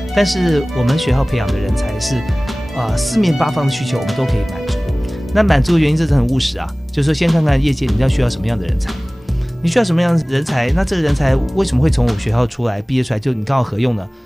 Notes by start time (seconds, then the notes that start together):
Already playing: B1 B2 D3 F#3 B3 D4 A4
0.09 F#5, closed hi-hat
0.29 F#5, closed hi-hat
0.39 F#5
0.49 closed hi-hat
0.69 D5 B5, closed hi-hat
0.88 B4, snare, clap, closed hi-hat
1.09 B1 C5, kick, closed hi-hat
1.29 D5, closed hi-hat
1.39 cross-stick
1.47 B1 B2 F#3 D4 F#4, kick, snare, clap, closed hi-hat
1.66 B1 B2 D3 F#3 B3 A4 D5 A5, kick, closed hi-hat
1.70 D4 A4
1.89 closed hi-hat
1.99 E5
2.09 closed hi-hat
2.29 B1 D5, kick, closed hi-hat
2.48 D5, snare, clap, closed hi-hat
2.69 E5, closed hi-hat
2.89 B2 D5, kick, closed hi-hat
3.09 E5, closed hi-hat
3.29 F#5, closed hi-hat
3.49 F#5, closed hi-hat
3.59 F#5
3.69 closed hi-hat
3.89 D5 E5, closed hi-hat
3.95 closed hi-hat
4.02 closed hi-hat
4.08 B4, snare, clap, closed hi-hat
4.29 B1, kick, snare, closed hi-hat
4.49 B4, closed hi-hat
4.68 B1 D5, kick, snare, clap, open hi-hat
4.85 B1 B2 F#3, kick, closed hi-hat
4.90 D4 A4
5.09 closed hi-hat
5.29 D2, closed hi-hat
5.49 B1, kick, closed hi-hat
5.68 snare, clap, closed hi-hat
5.89 closed hi-hat
6.09 B1, kick, closed hi-hat
6.29 closed hi-hat
6.49 closed hi-hat
6.69 closed hi-hat
6.89 closed hi-hat
7.09 closed hi-hat
7.28 snare, clap, closed hi-hat
7.49 B1, kick, closed hi-hat
7.69 closed hi-hat
7.87 B1 B2 F#3 D4 F#4, kick, snare, clap, closed hi-hat
8.05 B1 B2 F#3, kick, closed hi-hat
8.10 D4 A4
8.29 closed hi-hat
8.49 closed hi-hat
8.69 B1, kick, closed hi-hat
8.88 snare, clap, closed hi-hat
9.09 closed hi-hat
9.29 B2, kick, closed hi-hat
9.49 closed hi-hat
9.69 closed hi-hat
9.89 closed hi-hat
10.09 closed hi-hat
10.29 closed hi-hat
10.35 closed hi-hat
10.42 closed hi-hat
10.48 snare, clap, closed hi-hat
10.69 B1, kick, snare, closed hi-hat
10.89 closed hi-hat
11.08 B1, kick, snare, clap, open hi-hat
11.25 B1 B2 F#3, kick, closed hi-hat
11.30 D4 A4
11.49 closed hi-hat
11.69 D2, closed hi-hat
11.89 B1, kick, closed hi-hat
12.08 snare, clap, closed hi-hat
12.29 closed hi-hat